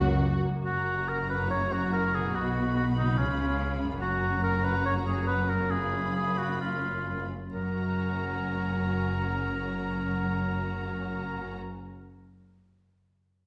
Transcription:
Already playing: C#2 F#2 C#3 F#3 F#4 C#5
0.02 A#3
0.23 F#4
0.45 F#2 A#3
0.53 A#3
0.57 F#4
0.62 F#4 C#5
0.67 F#1 F#2 F#4 A#5
1.09 A#4
1.30 F#2 B4
1.38 A#3
1.42 F#4
1.46 E4 E5
1.51 C#5
1.73 F#4
1.93 A#4
2.15 B2 G#4
2.22 B3
2.26 F#4
2.34 B1 B2 D#4 F#4 B5
2.77 F#4
2.97 C#3 D#4
3.05 B3
3.09 F4
3.14 C#5
3.18 C#2 C#3 C#4 F4
3.83 F#2
3.88 A#3
3.92 F#4
3.96 F#1 C#5
4.01 F#2 F#4 A#5
4.43 A#4
4.64 B4
4.86 C#5
5.07 G#4
5.27 B4
5.49 A#4
5.54 F#2
5.58 B3
5.62 F4
5.67 C#4 G#4 C#5
5.72 F4 B5
6.16 G#4
6.38 F#4
6.61 F4
7.54 F#1 F#2 C#4 F#4 A#4 A#5
7.61 F#3
7.67 C#4
7.75 F#4
7.82 C#5
7.89 F#5

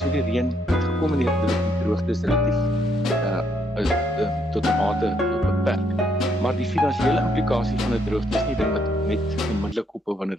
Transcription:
Already playing: F2 F3 G#4 C5 D#5
0.68 F2 F3 B3 D#4, brush sweep, snare
0.73 G#4 B4
1.27 G#4 C#5
1.47 snare, hi-hat pedal
2.27 A#1 G#3 D4, brush sweep
2.31 G#4 D5
3.05 snare, hi-hat pedal
3.10 G#4 C#5 E5
3.84 D#2, brush sweep, snare
3.90 G#4 C#5 F5
4.63 D#3 G#3 C#4 F#5, snare, hi-hat pedal
5.19 F4 F#4 C#5
5.41 F#2 G#3 C#4, brush sweep
5.99 F#4 G#4 D#5
6.20 snare, hi-hat pedal
6.78 G#5
6.99 A#1 G#3 C#4 C#5, brush sweep, snare
7.03 E4 F#5
7.78 snare, hi-hat pedal
8.31 snare
8.35 E5
8.58 D#2 D#3 G3 C#4 E4, brush sweep
8.62 G4 A#4 D#5
9.38 snare, hi-hat pedal

